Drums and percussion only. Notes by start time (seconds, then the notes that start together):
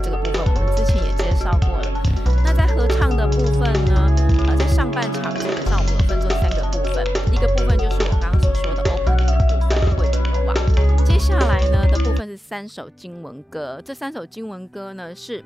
0.04 closed hi-hat
0.25 finger snap, closed hi-hat
0.34 snare, closed hi-hat
0.46 finger snap, kick, closed hi-hat
0.56 closed hi-hat
0.68 closed hi-hat
0.77 closed hi-hat
0.89 finger snap, kick, closed hi-hat
0.91 closed hi-hat
0.94 closed hi-hat
0.96 closed hi-hat
0.98 closed hi-hat
1.02 closed hi-hat
1.05 closed hi-hat
1.10 closed hi-hat
1.12 closed hi-hat
1.16 snare, closed hi-hat
1.19 closed hi-hat
1.31 kick, closed hi-hat
1.41 closed hi-hat
1.53 kick, closed hi-hat
1.62 finger snap, kick, closed hi-hat
1.83 finger snap, closed hi-hat
1.95 closed hi-hat
2.05 finger snap, kick, closed hi-hat
2.08 kick
2.11 kick
2.14 kick, closed hi-hat
2.26 closed hi-hat
2.30 closed hi-hat
2.33 closed hi-hat
2.38 closed hi-hat
2.40 closed hi-hat
2.44 closed hi-hat
2.47 closed hi-hat
2.59 kick
2.68 closed hi-hat
2.80 closed hi-hat
2.90 snare
3.02 kick, closed hi-hat
3.11 closed hi-hat
3.32 closed hi-hat
3.39 closed hi-hat
3.44 closed hi-hat
3.46 closed hi-hat
3.53 closed hi-hat
3.65 finger snap, closed hi-hat
3.75 snare, closed hi-hat
3.87 finger snap, kick, closed hi-hat
3.96 closed hi-hat
4.08 closed hi-hat
4.17 closed hi-hat
4.29 finger snap, kick, closed hi-hat
4.32 finger snap
4.34 finger snap, closed hi-hat
4.36 finger snap
4.39 finger snap, closed hi-hat
4.42 finger snap
4.45 finger snap, closed hi-hat
4.48 finger snap, closed hi-hat
4.60 snare, closed hi-hat
4.72 kick, closed hi-hat
4.81 closed hi-hat
4.93 finger snap, closed hi-hat
5.02 finger snap, closed hi-hat
5.14 finger snap, closed hi-hat
5.24 finger snap, closed hi-hat
5.31 closed hi-hat
5.36 cross-stick, closed hi-hat
5.38 cross-stick, closed hi-hat
5.40 cross-stick, closed hi-hat
5.45 cross-stick, snare
5.49 snare
5.52 snare
5.57 cross-stick, closed hi-hat
5.62 closed hi-hat
5.66 closed hi-hat, crash
5.72 closed hi-hat
5.78 finger snap, closed hi-hat
5.88 closed hi-hat
5.99 finger snap, kick, closed hi-hat
6.09 closed hi-hat
6.21 closed hi-hat
6.30 finger snap, snare, closed hi-hat
6.42 kick, closed hi-hat
6.44 closed hi-hat
6.48 finger snap, closed hi-hat
6.51 closed hi-hat
6.55 closed hi-hat
6.58 closed hi-hat
6.63 closed hi-hat
6.73 closed hi-hat
6.85 finger snap, closed hi-hat
6.89 finger snap
6.92 finger snap, closed hi-hat
7.06 finger snap, closed hi-hat
7.15 snare, closed hi-hat
7.27 kick, closed hi-hat
7.36 finger snap, closed hi-hat
7.48 closed hi-hat
7.58 finger snap, closed hi-hat
7.70 kick, closed hi-hat
7.79 closed hi-hat
7.91 finger snap, closed hi-hat
8.00 snare, closed hi-hat
8.06 finger snap
8.12 kick, closed hi-hat
8.22 closed hi-hat
8.33 kick, closed hi-hat
8.43 finger snap, kick, closed hi-hat
8.55 closed hi-hat
8.64 finger snap
8.76 closed hi-hat
8.85 kick, snare, closed hi-hat
8.97 finger snap
9.07 closed hi-hat
9.19 finger snap, closed hi-hat
9.21 closed hi-hat
9.23 closed hi-hat
9.26 closed hi-hat
9.28 closed hi-hat
9.40 kick, closed hi-hat
9.49 finger snap, closed hi-hat
9.61 closed hi-hat
9.70 snare, closed hi-hat
9.76 finger snap, snare
9.82 kick, snare
9.87 kick, snare
9.92 kick, closed hi-hat
9.98 kick, closed hi-hat
10.04 closed hi-hat
10.06 closed hi-hat
10.13 finger snap, closed hi-hat
10.25 finger snap
10.34 closed hi-hat
10.56 finger snap, snare, closed hi-hat
10.68 kick, closed hi-hat
10.70 closed hi-hat
10.74 finger snap, closed hi-hat
10.77 closed hi-hat
10.81 closed hi-hat
10.84 closed hi-hat
10.89 closed hi-hat
10.98 closed hi-hat
11.10 finger snap, kick, closed hi-hat
11.20 closed hi-hat
11.31 closed hi-hat
11.41 snare, closed hi-hat
11.53 kick, closed hi-hat
11.59 finger snap, closed hi-hat
11.62 closed hi-hat
11.66 closed hi-hat
11.74 kick
11.83 finger snap, kick
11.89 finger snap
11.95 closed hi-hat
12.00 finger snap
12.05 closed hi-hat
12.17 finger snap, closed hi-hat